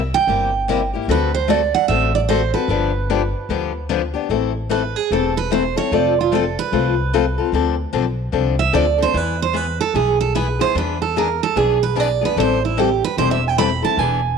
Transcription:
Already playing: C2
0.14 G5
0.27 G1 C3 G3 A#3 E4 G4
0.68 C3 G3 A#3 E4 G4
0.93 A#3 E4 G4
1.08 D2 D3 A3 C4 F#4 A4 B4
1.34 C5
1.48 D3 A3 C4 F#4 A4 D5
1.74 F#5
1.88 A1 D3 A3 C4 F#4 A4 E5
2.15 D5
2.29 D3 A3 C4 F#4 A4 C5
2.54 C4 F#4 A4 B4
2.68 G1 D3 F3 B3 D4 G4
3.10 D3 F3 B3 D4 G4
3.49 D2 D3 F3 B3 D4 G4
3.89 D3 F3 B3 D4 G4
4.14 B3 D4 G4
4.29 A1 E3 A3 C4 E4 A4
4.69 E3 A3 C4 E4 A4 B4
4.96 G#4
5.11 E1 E3 A3 C4 E4 A4
5.37 B4
5.51 E3 A3 C4 E4 A4 C5
5.76 C4 E4 A4 C#5
5.92 F1 F3 A3 C4 F4 A4 D5
6.21 F4
6.32 F3 A3 C4 F4 A4
6.59 B4
6.72 C2 F3 A3 C4 F4 A4
7.13 F3 A3 C4 F4 A4
7.38 C4 F4 A4
7.52 D2 D3 F3 C4 D4 A4
7.93 B1 D3 F3 C4 D4 A4
8.32 C2 D3 F3 C4 D4 A4
8.59 E5
8.73 D2 D3 F3 C4 D4 A4 D5
8.98 C4 D4 A4
9.03 C5
9.14 E2 E3 B3 E4 G#4 B4
9.42 C5
9.53 E3 B3 E4 G#4 B4
9.81 A4
9.94 B1 E3 B3 E4 G#4
10.21 A4
10.35 E3 B3 E4 G#4 B4
10.59 B3 E4 G#4 C5
10.75 E2 E3 B3 D4 G#4 B4
11.02 A4
11.16 E3 B3 D4 G#4 A#4
11.43 A4
11.56 B1 E3 B3 D4 G#4
11.83 B4
11.96 E3 B3 D4 G#4
12.00 D5
12.21 B3 D4 G#4 B4
12.37 A1 E3 G3 C4 E4 A4 C5
12.65 E4
12.77 E3 G3 C4 E4 G4 A4
13.04 B4
13.17 E1 E3 G3 C4 E4 A4 C5
13.31 E5
13.48 G5
13.58 E3 G3 C4 E4 A4 B5
13.82 C4 E4 A4 A5
13.97 E1 E3 B3 D4 G#4 G#5

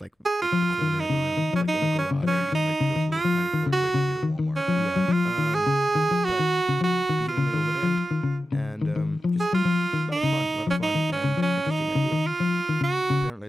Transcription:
0.25 G#4
0.42 F4
0.52 F3
0.82 D#3
1.00 D#4
1.10 C#3
1.37 D#3
1.53 F3 C#4
1.68 D#4
1.82 D#3
1.99 C#4
2.11 C#3
2.23 F3
2.27 C#4
2.52 D#3 D#4
2.81 C#3
2.96 D#3
3.12 F4
3.25 F3
3.53 D#3
3.66 C#3
3.73 F#4
3.94 C#3
4.23 D#3
4.39 D#3
4.56 C#4
4.68 F3
4.96 F#3
5.08 F3
5.12 F4
5.38 D#3
5.55 G#4
5.67 C#3
5.95 D#3
6.11 F3
6.25 F#4
6.39 D#3
6.69 C#3
6.81 F3 F#4
7.09 D#3
7.28 F4
7.38 C#3
7.54 D#3
7.83 F3
8.11 D#3
8.23 C#3
8.52 C#3
8.82 D#3
8.96 D#3
9.24 F3
9.40 G#4
9.53 F#3 F4
9.65 F3
9.93 D#3
10.12 D#4
10.23 C#3
10.67 F3 C#4
10.83 D#4
10.95 D#3
11.13 C#4
11.24 C#3
11.37 F3
11.42 C#4
11.67 D#3
11.71 D#4
11.95 C#3
12.12 D#3
12.27 F4
12.40 F3
12.69 D#3
12.81 C#3 F#4
13.10 C#3

